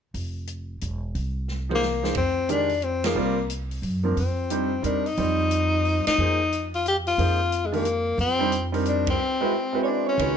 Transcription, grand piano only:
1.69 1.81 F3 medium
1.69 1.81 A#3 medium
1.69 1.81 D#4 soft
1.69 1.81 G#4 soft
1.69 1.82 C5 medium
2.02 2.15 F3 soft
2.02 2.15 A#3 soft
2.02 2.16 D#4 soft
2.02 2.16 G#4 soft
2.02 2.16 C5 medium
2.48 2.68 D#3 medium
2.48 2.69 G#3 medium
2.48 2.69 D4 medium
2.48 2.69 G4 medium
2.48 2.69 A#4 medium
3.04 3.15 F3 medium
3.04 3.15 A#3 medium
3.04 3.15 D#4 medium
3.04 3.16 G#4 medium
3.04 3.16 A#4 medium
3.16 3.36 G3 medium
3.16 3.36 C4 medium
3.16 3.36 F4 medium
3.16 3.36 A#4 medium
3.16 3.36 D5 medium
4.03 4.15 F3 medium
4.03 4.15 A#3 medium
4.03 4.16 C4 medium
4.03 4.16 D4 soft
4.03 4.16 A#4 medium
4.50 4.70 G3 medium
4.50 4.70 C4 medium
4.50 4.70 D4 soft
4.50 4.70 D#4 soft
4.50 4.71 C5 medium
4.82 5.02 G3 soft
4.82 5.03 C4 soft
4.82 5.03 D4 soft
4.82 5.03 D#4 soft
4.82 5.03 A#4 medium
5.18 6.11 G3 soft
5.18 6.11 C4 soft
5.18 6.11 D#4 soft
5.18 6.12 C5 medium
5.18 6.11 D5 soft
6.19 6.38 F3 medium
6.19 6.38 A#3 medium
6.19 6.38 D#4 medium
6.19 6.38 G#4 medium
6.19 6.39 C5 medium
7.18 7.37 F3 soft
7.18 7.37 A#3 soft
7.18 7.38 D#4 soft
7.18 7.38 G#4 soft
7.18 7.38 C5 medium
7.72 7.83 D#3 medium
7.72 7.83 G#3 medium
7.72 7.83 D4 medium
7.72 7.84 G4 medium
7.72 7.84 A#4 medium
8.39 8.50 G3 medium
8.39 8.50 C4 medium
8.39 8.51 D4 medium
8.39 8.51 D#4 medium
8.39 8.51 C5 medium
8.72 9.16 G3 medium
8.72 9.16 C4 medium
8.72 9.16 D4 medium
8.72 9.16 D#4 medium
8.72 9.17 A#4 medium
9.41 9.51 G#3 medium
9.41 9.51 C4 medium
9.41 9.52 E4 medium
9.41 9.51 F#4 medium
9.41 9.51 B4 medium
9.73 10.16 G#3 medium
9.73 10.16 C4 medium
9.73 10.17 E4 medium
9.73 10.16 F#4 medium
9.73 10.17 B4 medium
10.18 10.37 D#3 medium
10.18 10.37 G#3 soft
10.18 10.37 C#4 soft
10.18 10.37 F#4 medium
10.18 10.37 B4 medium

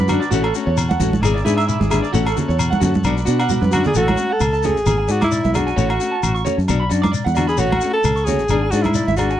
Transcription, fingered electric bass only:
0.00 0.18 F#2 medium
0.31 0.51 A1 loud
0.67 0.96 E2 medium
1.00 1.20 A1 medium
1.22 1.42 G#1 loud
1.45 1.76 G#2 medium
1.81 2.00 G#1 loud
2.14 2.33 A1 medium
2.49 2.78 E2 medium
2.81 3.01 F#2 medium
3.04 3.24 B1 loud
3.27 3.58 B2 medium
3.62 3.82 F#2 medium
3.96 4.15 A1 medium
4.40 4.76 C#2 medium
4.76 4.85 A1 medium
4.86 5.06 G#1 loud
5.09 5.40 G#2 medium
5.45 5.73 B1 medium
5.77 5.97 A1 medium
6.23 6.43 A1 medium
6.58 6.67 F#2 medium
6.69 6.89 B1 medium
6.91 7.11 F#2 medium
7.26 7.60 E2 medium
7.59 7.79 A1 medium
8.04 8.39 C#2 medium
8.39 8.48 A1 medium
8.49 8.70 G#1 loud
8.73 9.04 G#2 medium
9.08 9.37 G#1 medium

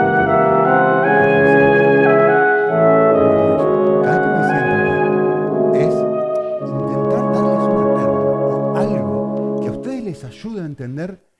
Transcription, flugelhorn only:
0.00 0.28 F#5 medium
0.27 0.67 E5 medium
0.65 1.05 F#5 loud
1.04 2.07 G#5 medium
2.06 2.29 E5 medium
2.28 2.57 F#5 medium
2.70 3.11 E5 medium
3.13 3.55 D#5 medium
3.58 4.03 C#5 medium
4.02 4.50 F#5 medium
4.49 5.14 G#5 medium
5.48 6.55 D#5 medium
6.60 9.71 C#5 medium

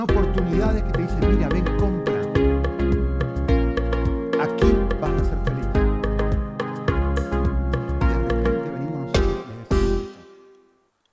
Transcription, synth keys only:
0.09 0.29 G#3 medium
0.09 0.29 C4 medium
0.09 0.29 F4 medium
0.09 0.30 G4 loud
0.52 0.71 G#3 medium
0.52 0.71 C4 medium
0.52 0.72 F4 medium
0.52 0.72 G4 medium
1.22 1.62 G#3 medium
1.22 1.62 C4 medium
1.22 1.62 D#4 medium
1.22 1.62 G#4 loud
1.66 2.04 G#3 medium
1.66 2.04 C4 medium
1.66 2.04 D#4 medium
1.66 2.04 G#4 medium
2.07 2.33 G#3 medium
2.07 2.33 C4 medium
2.07 2.33 D#4 medium
2.07 2.33 G#4 medium
2.35 2.56 G#3 medium
2.35 2.56 C#4 medium
2.35 2.56 F4 medium
2.35 2.56 G#4 loud
2.79 2.98 G#3 medium
2.79 2.98 C#4 medium
2.79 2.98 F4 medium
2.79 2.98 G#4 medium
3.48 3.88 A#3 medium
3.48 3.89 C#4 medium
3.48 3.89 F4 medium
3.48 3.89 A#4 loud
3.92 4.30 A#3 medium
3.92 4.30 C#4 medium
3.92 4.30 F4 medium
3.92 4.30 A#4 medium
4.33 4.59 A#3 medium
4.33 4.60 C#4 medium
4.33 4.60 F4 medium
4.33 4.60 A#4 medium
4.61 4.82 G#3 medium
4.61 4.82 C4 medium
4.61 4.82 F4 medium
4.61 4.82 G4 loud
5.05 5.24 G#3 medium
5.05 5.24 C4 medium
5.05 5.24 F4 medium
5.05 5.24 G4 medium
5.75 6.15 G#3 loud
5.75 6.15 C4 medium
5.75 6.15 D#4 medium
5.75 6.15 G#4 loud
6.19 6.57 G#3 medium
6.19 6.57 C4 medium
6.19 6.57 D#4 medium
6.19 6.57 G#4 medium
6.60 6.86 G#3 medium
6.60 6.86 C4 medium
6.60 6.86 D#4 medium
6.60 6.86 G#4 medium
6.88 7.08 G#3 loud
6.88 7.08 C#4 medium
6.88 7.09 F4 medium
6.88 7.09 G#4 loud
7.32 7.51 G#3 medium
7.32 7.51 C#4 medium
7.32 7.51 F4 medium
7.32 7.51 G#4 medium
8.01 8.41 A#3 medium
8.01 8.41 C#4 medium
8.01 8.41 F4 medium
8.01 8.42 A#4 loud
8.45 8.58 A#3 medium
8.45 8.58 C#4 medium
8.45 8.58 F4 medium
8.45 8.58 A#4 medium
9.14 9.31 G#3 medium
9.14 9.31 C4 medium
9.14 9.31 F4 medium
9.14 9.32 G4 medium
9.71 9.92 G#3 medium
9.71 9.93 C4 medium
9.71 9.93 F4 medium
9.71 9.93 G4 loud

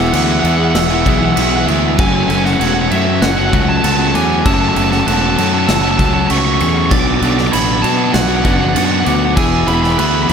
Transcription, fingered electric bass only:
0.00 0.10 E1 loud
0.13 0.42 D2 medium
0.44 0.73 E2 loud
0.74 1.03 E1 loud
1.06 1.35 B1 loud
1.37 1.65 B1 medium
1.67 1.96 D2 loud
1.99 2.27 F#1 loud
2.29 2.58 F#1 loud
2.60 2.89 E1 medium
2.91 3.20 F#2 loud
3.22 3.51 F#1 loud
3.53 3.82 C#2 loud
3.84 4.12 C#2 loud
4.15 4.43 E2 medium
4.46 4.74 F#1 loud
4.76 5.05 F#1 loud
5.07 5.36 E1 medium
5.38 5.67 F#2 medium
5.68 5.97 F#1 loud
5.99 6.28 C#2 medium
6.31 6.59 C#2 medium
6.61 6.90 E2 loud
6.91 7.20 B1 medium
7.22 7.51 B1 medium
7.54 7.82 A1 medium
7.84 8.12 B2 medium
8.14 8.43 B1 loud
8.45 8.74 F#1 loud
8.76 9.04 F#2 medium
9.07 9.35 D2 medium
9.37 9.65 E1 loud
9.68 9.96 E1 loud
9.99 10.27 D2 medium
10.30 10.33 E2 loud

